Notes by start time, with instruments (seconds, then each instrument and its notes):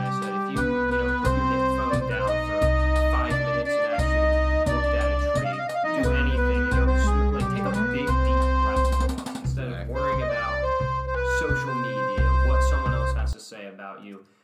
Already playing: upright bass C3, cello G3, accordion G4
0.05 riq
0.22 riq, darbuka tek
0.56 upright bass C2, cello B3, accordion B4, riq, darbuka dum
0.91 cello B3, accordion B4, riq
1.08 riq
1.23 upright bass C2, cello C4, accordion C5, riq, darbuka dum
1.59 riq
1.90 upright bass B1, accordion D5, riq, darbuka dum
2.01 accordion C5
2.10 accordion B4, riq
2.19 accordion C5
2.27 cello D#4, accordion D#5, riq, darbuka tek
2.45 riq
2.61 upright bass C2, riq, darbuka dum
2.79 riq, darbuka ka
2.96 riq, darbuka tek
3.23 accordion D#5
3.29 upright bass C2, cello D4, accordion D5, riq, darbuka dum
3.65 cello D4, accordion D5, riq
3.82 riq
3.92 accordion F5
3.98 upright bass C2, cello D#4, accordion D#5, riq, darbuka dum
4.32 riq
4.66 upright bass C2, cello D4, accordion D5, riq, darbuka dum
4.84 riq
5.01 accordion D5, riq, darbuka tek
5.18 riq, darbuka ka
5.35 upright bass C3, accordion D#5, riq, darbuka dum
5.45 accordion F5
5.52 accordion D#5, riq, darbuka ka
5.59 accordion F5
5.68 accordion D#5, riq, darbuka tek
5.75 accordion F5
5.84 cello D#4, accordion D#5
6.02 upright bass C2, cello B3, accordion B4, riq, darbuka dum
6.30 accordion C5
6.37 cello B3, accordion B4, riq, darbuka ka
6.54 riq
6.71 upright bass C2, cello C4, accordion C5, riq, darbuka dum
6.76 accordion B4
6.85 cello C4, accordion C5
7.04 cello G#3, accordion G#4, riq
7.31 accordion G#4
7.39 upright bass B1, cello G3, accordion G4, riq, darbuka dum
7.57 riq, darbuka ka
7.65 accordion C5
7.73 cello B3, accordion B4, riq, darbuka tek
7.91 riq
8.06 upright bass C2, cello C4, accordion C5, riq, darbuka dum
8.25 riq
8.40 riq, darbuka tek
8.75 upright bass C2, riq, darbuka tek
8.84 riq, darbuka ka
8.92 riq, darbuka tek
9.00 riq, darbuka ka
9.09 riq, darbuka tek
9.18 riq, darbuka ka
9.26 riq, darbuka tek
9.35 riq, darbuka ka
9.44 upright bass C2, darbuka dum
9.79 darbuka ka
9.95 accordion C5
10.12 upright bass C2, darbuka dum
10.21 accordion D#5
10.28 accordion D5
10.46 darbuka tek
10.63 accordion C5
10.80 upright bass C2, darbuka dum
11.07 accordion C5
11.14 accordion B4, darbuka tek
11.49 upright bass C3, darbuka dum
11.67 accordion C5
12.17 upright bass C2, darbuka dum
12.86 upright bass C2, darbuka dum
13.19 darbuka tek